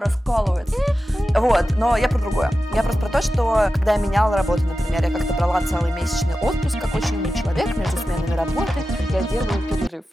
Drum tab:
HH |xxoxxxoxxxoxxxox|xxoxxxoxxxoxxxox|xxoxxxoxxxoxxxox|xxoxxxoxxxoxxxox|
CP |----------------|----------------|----------------|----------------|
SD |----------------|----------------|----------------|----------------|
BD |o---o---o---o---|o---o---o---o---|o---o---o---o---|o---o---o---o---|

HH |xxoxxxoxxxoxxxox|xxoxxxoxxxoxxxox|
CP |----x-------x---|----x-------x---|
SD |--r---r--r---r--|r---r--r---r--r-|
BD |o---o---o---o---|o---o---o---o---|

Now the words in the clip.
раскалывается. Вот, но я про другое. Я просто про то, что когда я меняла работу, например, я как-то брала целый месячный отпуск, как очень умный человек, между сменами работы, я делаю перерыв